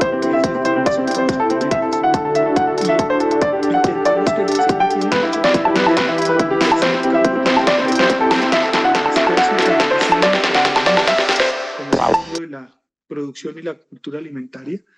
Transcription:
Already playing: E4 G4
0.01 C3 C4 C5 G5, kick, closed hi-hat
0.12 C4
0.22 C4, closed hi-hat
0.33 E5
0.44 C4, kick, closed hi-hat
0.55 C4
0.65 C5, closed hi-hat
0.76 C4
0.86 D5, kick, closed hi-hat
0.97 C4
1.07 C4, closed hi-hat
1.11 closed hi-hat
1.15 C5, closed hi-hat
1.29 C4, kick, closed hi-hat
1.40 A4
1.50 C4, closed hi-hat
1.61 C4, closed hi-hat
1.71 D3 D4 F#4 A4 E5, kick, closed hi-hat
1.82 A4
1.93 A4, closed hi-hat
2.03 F#5
2.14 A4, kick, closed hi-hat
2.25 A4
2.35 E5, closed hi-hat
2.46 A4
2.56 F#5, kick, closed hi-hat
2.67 A4
2.78 A4, closed hi-hat
2.81 closed hi-hat
2.85 E5, closed hi-hat
2.99 A4, kick, closed hi-hat
3.10 C5
3.20 A4, closed hi-hat
3.31 A4, closed hi-hat
3.42 G4 A4 D5, kick, closed hi-hat
3.52 G4
3.63 G4, closed hi-hat
3.74 F#5
3.84 G4, kick, closed hi-hat
3.95 G4
4.05 D5, closed hi-hat
4.16 G4
4.27 E5, kick, closed hi-hat
4.38 G4
4.48 G4, closed hi-hat
4.52 closed hi-hat
4.55 F#5, closed hi-hat
4.69 G4, kick, closed hi-hat
4.80 G5
4.90 G4, closed hi-hat
5.01 G4, closed hi-hat
5.12 E3 E4 B4 B5, kick, snare, closed hi-hat, riser
5.23 E4
5.33 E4, closed hi-hat
5.44 D5, snare
5.54 E4, kick, closed hi-hat
5.65 E4, low woodblock
5.76 B4, snare, closed hi-hat
5.87 E4, low woodblock
5.97 B4, kick, snare, closed hi-hat
6.08 E4
6.18 E4, closed hi-hat
6.22 closed hi-hat
6.25 B4, closed hi-hat
6.39 E4, kick, closed hi-hat
6.50 G4
6.61 E4, snare, open hi-hat
6.72 E4, closed hi-hat, low woodblock
6.82 C3 C4 C5 G5, kick, snare, closed hi-hat
6.93 C4
7.03 C4, closed hi-hat
7.14 E5
7.25 C4, kick, closed hi-hat
7.35 C4
7.46 C5, snare, closed hi-hat
7.57 C4, low woodblock
7.67 D5, kick, snare, closed hi-hat
7.78 C4
7.88 C4, closed hi-hat
7.92 closed hi-hat
7.95 C5, snare, closed hi-hat
8.10 C4, kick, closed hi-hat
8.21 A4
8.31 C4, snare, open hi-hat, low woodblock
8.42 C4, closed hi-hat
8.52 D3 D4 F#4 A4 E5, kick, snare, closed hi-hat
8.63 A4
8.73 A4, snare, closed hi-hat
8.84 F#5
8.95 A4, kick, snare, closed hi-hat
9.06 A4, low woodblock
9.16 E5, snare, closed hi-hat
9.27 A4, low woodblock
9.37 F#5, kick, snare, closed hi-hat
9.48 A4
9.59 A4, snare, closed hi-hat
9.62 closed hi-hat
9.66 E5, closed hi-hat
9.80 A4, kick, snare, closed hi-hat
9.91 C5
10.01 A4, snare, open hi-hat
10.12 A4, closed hi-hat, low woodblock
10.22 G4 D5, kick, snare, closed hi-hat
10.33 G4, snare
10.44 G4, snare, closed hi-hat
10.55 F#5, snare
10.65 G4, kick, snare, closed hi-hat
10.76 G4, snare, low woodblock
10.86 D5, snare, closed hi-hat
10.97 G4, snare, low woodblock
11.07 E5, kick, snare, closed hi-hat
11.18 G4, snare
11.29 G4, snare, closed hi-hat
11.32 closed hi-hat
11.36 C5, snare, closed hi-hat
11.93 E1 E4 G4 B4, kick, closed hi-hat, crash, sub drop
12.14 closed hi-hat, low woodblock
12.35 closed hi-hat

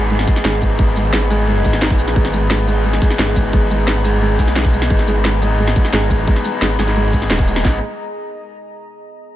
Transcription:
Already playing: G#1 B3 D#4 G#4 D#5 B5
0.10 G#3, closed hi-hat
0.19 snare
0.28 G#3, kick, closed hi-hat, shaker
0.36 snare, shaker
0.45 G#1 G#3, snare, closed hi-hat
0.62 G#3, kick, closed hi-hat, shaker
0.79 G#1 G#3, kick, closed hi-hat
0.96 G#3, closed hi-hat, shaker
1.13 G#1 G#3, snare, closed hi-hat, shaker
1.30 G#3 B3 D#4 G#4, closed hi-hat, shaker
1.48 G#3, closed hi-hat
1.65 G#1 G#3, kick, closed hi-hat, shaker
1.73 snare, shaker
1.82 D#4, snare, closed hi-hat
1.90 kick
1.99 A#1, closed hi-hat, shaker
2.08 snare, shaker
2.16 G#1 G#3 A#5, kick, closed hi-hat
2.25 snare
2.33 G#3, closed hi-hat, shaker
2.50 G#3, snare, closed hi-hat, shaker
2.67 G#3 B3 D#4 G#4, closed hi-hat, shaker
2.85 G#3, closed hi-hat
2.93 snare
3.02 G#3, kick, closed hi-hat, shaker
3.10 snare, shaker
3.19 G#1 G#3, snare, closed hi-hat
3.36 G#3, kick, closed hi-hat, shaker
3.53 G#1 G#3, kick, closed hi-hat
3.70 G#3, closed hi-hat, shaker
3.88 G#3, snare, closed hi-hat, shaker
4.04 G#3 B3 D#4 G#4, closed hi-hat, shaker
4.22 G#3, closed hi-hat
4.39 B1 G#3, kick, closed hi-hat, shaker
4.48 snare, shaker
4.56 G#3, snare, closed hi-hat
4.65 kick
4.73 G#3, closed hi-hat, shaker
4.82 snare, shaker
4.90 G#1 G#3, kick, closed hi-hat
4.99 snare
5.08 G#3, closed hi-hat, shaker
5.25 G#3, snare, closed hi-hat, shaker
5.42 G#3 B3 D#4 G#4, closed hi-hat, shaker
5.59 G#3, closed hi-hat
5.68 snare
5.76 G#3, kick, closed hi-hat, shaker
5.85 snare, shaker
5.93 G#1 G#3, snare, closed hi-hat
6.10 G#3, kick, closed hi-hat, shaker
6.28 G#3, kick, closed hi-hat
6.36 snare
6.45 G#3, closed hi-hat, shaker
6.62 G#1 G#3, snare, closed hi-hat, shaker
6.79 G#1 G#3 B3 D#4 G#4, snare, closed hi-hat, shaker
6.88 snare
6.96 G#3, closed hi-hat
7.13 G#3, kick, closed hi-hat, shaker
7.22 snare, shaker
7.30 D#1 G#3, snare, closed hi-hat
7.39 kick
7.48 G#3, closed hi-hat, shaker
7.56 snare, shaker
7.65 G#1 G#3 B3 D#4 G#4, kick, snare, clap

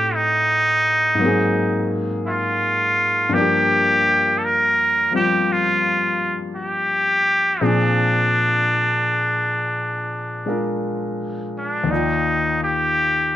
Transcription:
Already playing: A2 A3 C4 D#4 G4
0.15 D#4
1.15 G#2 F#3
1.21 A#3 C4
1.26 G#4
2.25 E4 F4
3.29 G2 F3
3.33 A#3 D4 G4
3.40 G4
4.38 A4
4.44 A#4
5.11 F3 G3 C4
5.15 F4 G4
5.52 F4
6.55 G4
7.61 A#2 F3 C4 D4 G#4
10.46 G#3 D4 F4 A#4
11.58 D4
11.84 D#2 D#3
11.90 D#4 F4 D5
11.95 G5
12.64 G4

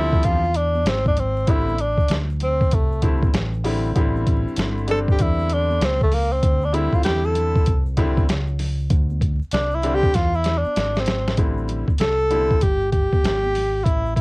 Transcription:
Already playing: D2 D3 F3 G3 C4 E4
0.13 kick, shaker
0.23 E2 F4, kick, closed hi-hat, shaker
0.44 shaker
0.54 D4, closed hi-hat, shaker
0.75 high conga, shaker
0.85 G#1 C4, snare, closed hi-hat, shaker
1.05 D4, kick, high conga, shaker
1.17 C4, closed hi-hat, low conga, shaker
1.37 shaker
1.47 A1 D3 G3 C4 E4, kick, closed hi-hat, shaker
1.69 high conga, shaker
1.79 D4, closed hi-hat, shaker
1.98 muted fingered electric bass stroke, kick, shaker
2.09 D2, snare, closed hi-hat, shaker
2.30 shaker
2.40 C4, closed hi-hat, low conga, shaker
2.61 kick, shaker
2.71 C2 A3, kick, closed hi-hat, shaker
2.92 shaker
3.02 D3 G3 C4 E4, kick, closed hi-hat, shaker
3.23 kick, high conga, shaker
3.33 A1, snare, closed hi-hat, shaker
3.53 shaker
3.64 D3 G3 C4 E4, open hi-hat, low conga, shaker
3.85 shaker
3.95 A1 D3 G3 C4 E4, kick, closed hi-hat, shaker
4.16 high conga, shaker
4.26 kick, closed hi-hat, shaker
4.47 muted fingered electric bass stroke, shaker
4.56 G1, snare, closed hi-hat, shaker
4.77 shaker
4.87 D3 G3 C4 D4 A4, closed hi-hat, low conga, shaker
5.08 G4, kick, shaker
5.19 E2 E4, kick, closed hi-hat, shaker
5.39 shaker
5.50 D4, closed hi-hat, shaker
5.71 high conga, shaker
5.81 C#2 C4, snare, closed hi-hat, shaker
6.00 A3, kick, shaker
6.12 A#3, open hi-hat, low conga, shaker
6.31 C4, shaker
6.43 D2, kick, closed hi-hat, shaker
6.62 D4, high conga, shaker
6.73 D3 G3 C4 E4, closed hi-hat, shaker
6.93 F4, muted fingered electric bass stroke, kick, shaker
7.03 E2 G4, snare, closed hi-hat, shaker
7.24 A4, shaker
7.35 closed hi-hat, low conga, shaker
7.56 kick, shaker
7.65 C2, kick, closed hi-hat, shaker
7.86 shaker
7.97 D3 G3 C4 E4, kick, closed hi-hat, shaker
8.17 kick, high conga, shaker
8.29 C#2, snare, closed hi-hat, shaker
8.47 shaker
8.59 open hi-hat, low conga, shaker
8.79 shaker
8.90 D2, kick, closed hi-hat, shaker
9.10 high conga, shaker
9.21 kick, closed hi-hat, shaker
9.42 muted fingered electric bass stroke, shaker
9.51 C2 D4, snare, closed hi-hat, shaker
9.71 E4, shaker
9.82 D3 G3 C4 D4, closed hi-hat, low conga, shaker
9.95 G4
10.03 kick, shaker
10.13 E2 F4, kick, snare, closed hi-hat, shaker
10.34 E4, shaker
10.44 snare, closed hi-hat, shaker
10.58 D4
10.65 muted fingered electric bass stroke, high conga, shaker
10.76 G#1, snare, closed hi-hat, shaker
10.95 snare, shaker
10.99 C4
11.06 snare, closed hi-hat, low conga, shaker
11.28 snare, shaker
11.37 A1 D3 G3 C4 E4, kick, closed hi-hat, shaker
11.58 shaker
11.68 closed hi-hat, low conga, shaker
11.88 kick, high conga, shaker
11.98 C2 A4, snare, closed hi-hat, shaker
12.19 shaker
12.30 D3 G3 C4 E4, closed hi-hat, high conga, low conga, shaker
12.51 kick, shaker
12.61 G1 G4, kick, closed hi-hat, shaker
12.81 shaker
12.92 G4, kick, closed hi-hat, shaker
13.13 muted fingered electric bass stroke, kick, high conga, shaker
13.23 G#1, snare, closed hi-hat, shaker
13.43 high conga, shaker
13.55 open hi-hat, low conga, shaker
13.75 shaker
13.84 A1 E4, kick, closed hi-hat, shaker
14.06 shaker
14.16 E4, kick, closed hi-hat, low conga, shaker

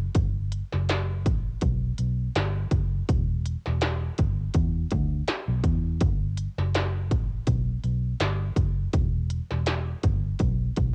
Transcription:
0.15 G1, kick, closed hi-hat
0.52 closed hi-hat
0.73 F#1, snare
0.89 snare, closed hi-hat
1.26 A1, kick, closed hi-hat
1.61 B1, kick, closed hi-hat
1.98 B1, closed hi-hat
2.35 G1, snare, closed hi-hat
2.71 F#1, kick, closed hi-hat
3.09 E1, kick, closed hi-hat
3.45 closed hi-hat
3.66 E1, snare
3.81 snare, closed hi-hat
4.18 G1, kick, closed hi-hat
4.54 E2, kick, closed hi-hat
4.91 D2, kick, closed hi-hat
5.28 muted fingered electric bass stroke, snare, closed hi-hat
5.48 B1
5.64 E2, kick, closed hi-hat
6.01 G1, kick, closed hi-hat
6.37 closed hi-hat
6.58 F#1, snare
6.74 snare, closed hi-hat
7.11 A1, kick, closed hi-hat
7.47 B1, kick, closed hi-hat
7.84 B1, closed hi-hat
8.20 G1, snare, closed hi-hat
8.56 F#1, kick, closed hi-hat
8.93 E1, kick, closed hi-hat
9.30 closed hi-hat
9.51 E1, snare
9.66 snare, closed hi-hat
10.03 G1, kick, closed hi-hat
10.39 B1, kick, closed hi-hat
10.76 B1, kick, closed hi-hat

